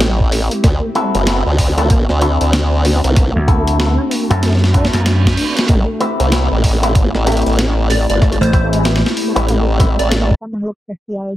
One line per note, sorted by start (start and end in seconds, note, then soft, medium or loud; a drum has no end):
0.00 0.49 A1 loud
0.00 0.60 A3 medium
0.00 0.60 C4 medium
0.00 0.60 E4 medium
0.00 0.60 G4 medium
0.00 0.12 C5 loud
0.00 snare loud
0.00 closed hi-hat medium
0.20 kick medium
0.32 open hi-hat medium
0.51 closed hi-hat medium
0.64 0.80 D2 loud
0.64 10.36 A3 medium
0.64 10.36 C4 medium
0.64 5.65 D4 medium
0.64 5.65 F#4 medium
0.64 kick loud
0.64 snare medium
0.64 closed hi-hat medium
0.95 1.24 C4 medium
0.95 1.24 E4 medium
0.95 1.24 F#4 medium
0.95 1.24 A4 medium
0.95 closed hi-hat soft
1.15 1.43 F#1 medium
1.15 closed hi-hat medium
1.27 1.42 C4 medium
1.27 1.42 E4 medium
1.27 1.42 F#4 medium
1.27 1.42 A4 medium
1.27 snare loud
1.27 closed hi-hat medium
1.46 2.06 D2 loud
1.58 kick medium
1.58 open hi-hat medium
1.77 1.87 C4 medium
1.77 1.87 E4 medium
1.77 1.87 F#4 medium
1.77 1.87 A4 loud
1.77 closed hi-hat soft
1.90 kick loud
1.90 closed hi-hat medium
2.09 2.38 D2 loud
2.09 snare soft
2.21 2.44 C4 medium
2.21 2.44 E4 medium
2.21 2.44 F#4 medium
2.21 2.44 A4 loud
2.21 closed hi-hat medium
2.41 3.01 D2 loud
2.41 closed hi-hat medium
2.53 snare loud
2.53 closed hi-hat medium
2.85 open hi-hat medium
3.04 3.33 C2 loud
3.04 closed hi-hat medium
3.16 kick loud
3.16 snare medium
3.16 closed hi-hat medium
3.36 3.96 D2 loud
3.47 3.77 C4 medium
3.47 3.77 E4 medium
3.47 3.77 F#4 medium
3.47 3.77 A4 medium
3.47 kick loud
3.47 closed hi-hat soft
3.67 closed hi-hat medium
3.79 3.95 C4 loud
3.79 3.95 E4 medium
3.79 3.95 F#4 medium
3.79 3.95 A4 loud
3.79 snare loud
3.79 closed hi-hat medium
4.11 open hi-hat medium
4.30 4.91 F#2 loud
4.30 4.40 C4 medium
4.30 4.40 E4 medium
4.30 4.40 F#4 medium
4.30 4.40 A4 loud
4.30 closed hi-hat medium
4.43 snare medium
4.43 closed hi-hat medium
4.43 reverse cymbal medium
4.48 snare medium
4.53 snare soft
4.57 snare soft
4.64 snare medium
4.74 4.97 C4 medium
4.74 4.97 E4 medium
4.74 4.97 F#4 medium
4.74 4.97 A4 medium
4.74 kick loud
4.74 closed hi-hat medium
4.85 snare medium
4.93 5.36 F#2 loud
4.93 snare medium
4.93 closed hi-hat medium
4.95 snare medium
5.06 snare medium
5.06 closed hi-hat medium
5.25 kick medium
5.25 snare loud
5.37 open hi-hat medium
5.57 snare loud
5.57 closed hi-hat medium
5.69 5.85 A1 loud
5.69 10.36 E4 medium
5.69 10.36 G4 medium
5.69 kick loud
5.69 snare medium
5.69 closed hi-hat medium
6.00 6.29 C4 medium
6.00 6.29 E4 medium
6.00 6.29 G4 medium
6.00 6.29 B4 medium
6.00 closed hi-hat soft
6.20 6.48 C2 loud
6.20 closed hi-hat medium
6.32 6.47 C4 medium
6.32 6.47 E4 medium
6.32 6.47 G4 medium
6.32 6.47 B4 medium
6.32 snare loud
6.32 closed hi-hat medium
6.51 6.94 A1 loud
6.64 kick medium
6.64 open hi-hat medium
6.83 6.93 C4 loud
6.83 6.93 E4 medium
6.83 6.93 G4 medium
6.83 6.93 B4 loud
6.83 closed hi-hat medium
6.94 7.12 G#1 loud
6.94 kick loud
6.94 closed hi-hat medium
7.15 7.43 A1 loud
7.15 snare soft
7.26 7.49 C4 medium
7.26 7.49 E4 medium
7.26 7.49 G4 medium
7.26 7.49 B4 medium
7.26 closed hi-hat medium
7.32 closed hi-hat soft
7.37 closed hi-hat soft
7.42 closed hi-hat soft
7.46 8.06 A1 loud
7.46 closed hi-hat medium
7.49 closed hi-hat soft
7.53 closed hi-hat soft
7.56 snare loud
7.56 closed hi-hat soft
7.59 closed hi-hat medium
7.90 8.03 D5 medium
7.90 open hi-hat medium
8.10 8.38 G1 loud
8.10 8.18 D5 medium
8.10 closed hi-hat medium
8.22 kick loud
8.22 snare medium
8.22 closed hi-hat soft
8.32 closed hi-hat soft
8.41 9.01 A1 loud
8.41 8.66 C5 loud
8.41 closed hi-hat medium
8.53 8.82 C4 medium
8.53 8.82 E4 medium
8.53 8.82 G4 medium
8.53 8.82 B4 medium
8.53 kick loud
8.53 closed hi-hat soft
8.73 closed hi-hat medium
8.85 9.00 C4 loud
8.85 9.00 E4 medium
8.85 9.00 G4 medium
8.85 9.00 B4 loud
8.85 snare loud
8.85 closed hi-hat medium
8.96 snare medium
9.06 snare medium
9.17 open hi-hat medium
9.36 9.96 A1 loud
9.36 9.45 C4 medium
9.36 9.45 E4 loud
9.36 9.45 G4 medium
9.36 9.45 B4 loud
9.36 closed hi-hat medium
9.48 closed hi-hat medium
9.79 10.02 C4 medium
9.79 10.02 E4 medium
9.79 10.02 G4 medium
9.79 10.02 B4 loud
9.79 kick loud
9.79 closed hi-hat medium
9.99 10.36 A1 loud
9.99 10.36 D5 loud
9.99 closed hi-hat medium
10.12 snare loud
10.12 closed hi-hat medium
10.31 kick medium